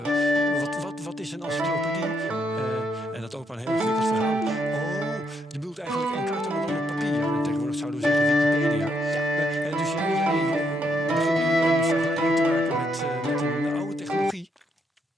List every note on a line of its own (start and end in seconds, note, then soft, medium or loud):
0.00 0.60 E3 medium
0.05 1.73 D3 soft
0.05 0.85 D4 medium
0.05 0.86 D4 medium
0.05 0.85 D5 loud
0.35 1.46 A3 soft
0.62 1.73 D4 soft
1.44 1.59 D3 medium
1.44 1.57 D4 medium
1.44 1.59 D4 medium
1.44 1.62 D5 medium
1.59 2.31 E3 medium
1.59 1.98 E4 medium
1.59 2.30 E4 medium
1.59 2.03 E5 medium
2.02 2.27 D4 medium
2.02 2.31 D5 medium
2.02 2.07 E5 medium
2.29 3.12 A2 medium
2.29 3.08 A3 medium
2.29 3.11 A4 medium
2.29 3.12 A4 medium
3.66 3.81 E3 medium
3.66 3.79 E4 medium
3.66 3.82 E4 medium
3.66 3.84 E5 medium
3.80 4.50 A3 medium
3.80 4.43 A4 medium
3.80 4.18 A4 medium
3.80 4.23 A5 medium
4.20 4.46 G4 medium
4.20 4.52 G5 medium
4.42 4.50 E4 soft
4.47 5.31 D3 medium
4.47 4.99 D4 medium
4.47 5.31 D4 medium
4.47 5.32 D5 medium
5.02 5.28 A4 medium
5.86 6.15 B3 medium
5.86 6.12 B4 medium
5.86 6.13 B4 medium
5.91 6.15 B5 medium
5.91 5.96 D6 medium
6.13 6.70 G3 medium
6.13 6.31 G4 medium
6.13 6.35 G4 medium
6.13 6.35 G5 medium
6.33 6.50 A4 medium
6.33 6.53 A5 medium
6.50 6.68 E4 medium
6.50 6.70 E4 medium
6.50 6.67 E5 medium
6.68 8.02 D3 medium
6.68 7.50 D3 medium
6.68 7.19 D4 medium
6.68 7.26 D4 medium
6.68 7.46 D5 medium
6.97 8.06 A3 soft
7.22 8.33 D4 soft
7.22 7.48 E4 medium
7.22 7.51 E4 medium
7.99 8.08 E4 medium
7.99 8.75 D5 loud
8.03 9.70 D3 medium
8.03 8.83 D3 medium
8.03 8.83 D4 medium
8.03 8.62 D4 medium
8.61 8.82 E4 medium
8.81 8.91 E4 soft
8.81 8.89 E5 medium
8.87 9.68 D3 medium
8.87 9.67 D4 medium
8.87 9.72 D4 medium
8.87 9.71 D5 loud
9.71 10.01 E3 medium
9.71 9.98 E4 medium
9.71 9.79 E4 soft
9.71 10.03 E5 medium
9.78 9.85 D4 soft
9.84 10.00 E4 medium
9.97 11.63 G3 medium
9.97 10.30 G3 medium
9.97 10.25 G4 medium
9.97 10.29 G4 medium
10.02 10.28 G5 loud
10.26 10.56 E3 medium
10.26 10.52 E4 medium
10.26 10.55 E4 medium
10.26 10.33 G5 medium
10.32 10.56 E5 loud
10.53 11.11 D3 medium
10.53 10.79 D4 medium
10.53 10.81 D4 medium
10.53 10.81 D5 medium
10.81 11.07 D4 medium
10.81 11.10 D4 medium
10.81 11.11 D5 medium
11.09 12.15 E3 medium
11.09 12.18 E3 loud
11.09 11.63 E4 medium
11.09 11.60 E4 medium
11.09 11.24 D#5 loud
11.24 11.93 E5 loud
11.36 12.45 B3 soft
11.62 11.88 E4 medium
11.62 12.71 E4 soft
11.62 12.14 E4 medium
11.90 12.15 D4 medium
11.90 12.20 D5 loud
12.16 13.81 E3 medium
12.16 12.75 E3 medium
12.16 12.73 E4 medium
12.16 12.43 E4 medium
12.16 12.47 E5 loud
12.45 12.70 D4 medium
12.45 12.52 E5 medium
12.51 12.72 D5 medium
12.71 13.27 B2 medium
12.71 12.97 B3 medium
12.71 12.98 B4 medium
12.99 13.24 B3 medium
12.99 13.24 B4 medium
12.99 13.29 B4 medium
13.24 14.31 D3 medium
13.24 13.40 D3 medium
13.24 13.39 D4 medium
13.28 13.36 D5 medium
13.35 13.42 B4 medium
13.40 13.80 D3 medium
13.40 13.79 D4 medium
13.40 13.80 D4 medium
13.40 13.82 D5 medium
14.09 14.31 G3 medium
14.09 14.31 G4 medium
14.09 14.31 G5 loud